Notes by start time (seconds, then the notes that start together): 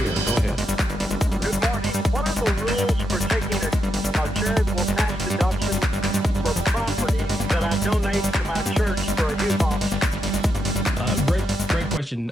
Already playing: G3, reverse cymbal
0.06 G1 G3, closed hi-hat, cabasa
0.16 G1 G3, open hi-hat, ride
0.27 G1 G#3, closed hi-hat, cabasa
0.37 G3, kick, closed hi-hat, ride, cabasa
0.48 G1 G#3, closed hi-hat, cabasa
0.58 G1 G#3, open hi-hat, ride
0.69 G1 G3, closed hi-hat, cabasa
0.79 G3, kick, clap, closed hi-hat, ride, cabasa
0.90 G1 G3, closed hi-hat, cabasa
1.00 G1 G3, open hi-hat, ride
1.10 G1 G#3, closed hi-hat, cabasa
1.21 G#3, kick, closed hi-hat, ride, cabasa
1.32 G1 G3, closed hi-hat, cabasa
1.42 G1 G3, open hi-hat, ride
1.53 G1 G3, closed hi-hat, cabasa
1.63 G3, kick, clap, closed hi-hat, ride, cabasa
1.73 G1 G#3, closed hi-hat, cabasa
1.84 G1 G#3, open hi-hat, ride
1.94 G2 G3, closed hi-hat, cabasa
2.05 G3, kick, closed hi-hat, ride, cabasa
2.15 G1 G3, closed hi-hat, cabasa
2.26 G1 G3, open hi-hat, ride
2.36 G1 G#3, closed hi-hat, cabasa
2.47 G#3, kick, clap, closed hi-hat, ride, cabasa
2.57 G1 G3, closed hi-hat, cabasa
2.68 G1 G3, clap, open hi-hat, ride
2.78 G2 G3, closed hi-hat, cabasa
2.89 G3, kick, closed hi-hat, ride, cabasa
2.99 G1 G#3, closed hi-hat, cabasa
3.10 G1 G#3, open hi-hat, ride
3.20 G1 G3, closed hi-hat, cabasa
3.30 G3, kick, clap, closed hi-hat, ride, cabasa
3.41 G1 G3, closed hi-hat, cabasa
3.52 G1 G3, open hi-hat, ride, zap
3.62 G1 G#3, closed hi-hat, cabasa
3.73 G#3, kick, closed hi-hat, ride, cabasa
3.83 G1 G3, closed hi-hat, cabasa
3.94 G1 G3, open hi-hat, ride
4.04 G1 G3, closed hi-hat, cabasa
4.15 G3, kick, clap, closed hi-hat, ride, cabasa
4.25 G1 G#3, closed hi-hat, cabasa
4.36 G1 G#3, open hi-hat, ride
4.46 G1 G3, closed hi-hat, cabasa
4.57 G3, kick, closed hi-hat, ride, cabasa
4.67 G1 G3, closed hi-hat, cabasa
4.78 G1 G3, open hi-hat, ride
4.88 G1 G#3, cabasa
4.98 G#3, kick, clap, closed hi-hat, ride, cabasa
5.08 G1 G3, closed hi-hat, cabasa
5.20 G1 G3, open hi-hat, ride
5.30 G2 G3, closed hi-hat, cabasa
5.41 G3, kick, closed hi-hat, ride, cabasa
5.51 G1 G#3, closed hi-hat, cabasa
5.62 G1 G#3, open hi-hat, ride
5.72 G1 G3, closed hi-hat, cabasa
5.82 G3, kick, clap, closed hi-hat, ride, cabasa
5.93 G1 G3, closed hi-hat, cabasa
6.04 G1 G3, clap, open hi-hat, ride
6.14 G2 G#3, closed hi-hat, cabasa
6.25 G#3, kick, closed hi-hat, ride, cabasa
6.35 G1 G3, closed hi-hat, cabasa
6.46 F1 G3, open hi-hat, ride
6.56 F1 F3, closed hi-hat, cabasa
6.67 D4, kick, clap, closed hi-hat, ride, cabasa
6.76 G1 A#3, closed hi-hat, cabasa
6.87 G1 D4, open hi-hat, ride
6.98 G1 A#3, closed hi-hat, cabasa
7.08 G3, kick, closed hi-hat, ride, cabasa
7.18 G1 G#3, closed hi-hat, cabasa
7.29 G1 G#3, open hi-hat, ride
7.40 G1 A#3, cabasa
7.50 G3, kick, clap, closed hi-hat, ride, cabasa
7.61 G1 G3, closed hi-hat, cabasa
7.71 G1 G3, open hi-hat, ride
7.82 G1 G#3, closed hi-hat, cabasa
7.92 G#3, kick, closed hi-hat, ride, cabasa
8.03 G1 A#3, closed hi-hat, cabasa
8.13 G1 G3, open hi-hat, ride
8.24 G1 G3, closed hi-hat, cabasa
8.34 G3, kick, clap, closed hi-hat, ride, cabasa
8.45 G1 G#3, closed hi-hat, cabasa
8.55 G1 G#3, open hi-hat, ride
8.66 G2 A#3, closed hi-hat, cabasa
8.76 G3, kick, closed hi-hat, ride, cabasa
8.87 G1 G3, closed hi-hat, cabasa
8.97 G1 G3, open hi-hat, ride
9.08 G1 G#3, closed hi-hat, cabasa
9.18 G#3, kick, clap, closed hi-hat, ride, cabasa
9.29 G1 A#3, closed hi-hat, cabasa
9.39 G1 G3, clap, open hi-hat, ride
9.50 G2 G3, closed hi-hat, cabasa
9.60 G3, kick, closed hi-hat, ride, cabasa
9.71 G1 G#3, closed hi-hat, cabasa
9.81 G1 G#3, open hi-hat, ride
9.91 G1 A#3, cabasa
10.02 G3, kick, clap, closed hi-hat, ride, cabasa
10.12 G1 G3, closed hi-hat, cabasa
10.23 G1 G3, open hi-hat, ride
10.34 G1 G#3, closed hi-hat, cabasa
10.44 G#3, kick, closed hi-hat, ride, cabasa
10.55 G1 A#3, closed hi-hat, cabasa
10.65 G1 G3, open hi-hat, ride
10.76 G1 G3, closed hi-hat, cabasa
10.86 G3, kick, clap, closed hi-hat, ride, cabasa
10.96 G1 G#3, closed hi-hat, cabasa
11.07 G1 G#3, open hi-hat, ride
11.17 G1 A#3, closed hi-hat, cabasa
11.28 G3, kick, closed hi-hat, ride, cabasa
11.38 G1 G3, closed hi-hat, cabasa
11.49 G1 G3, open hi-hat, ride
11.59 G1 G#3, closed hi-hat, cabasa
11.70 G#3, kick, clap, closed hi-hat, ride, cabasa
11.80 G1 A#3, closed hi-hat, cabasa
11.91 G1 G3, open hi-hat, ride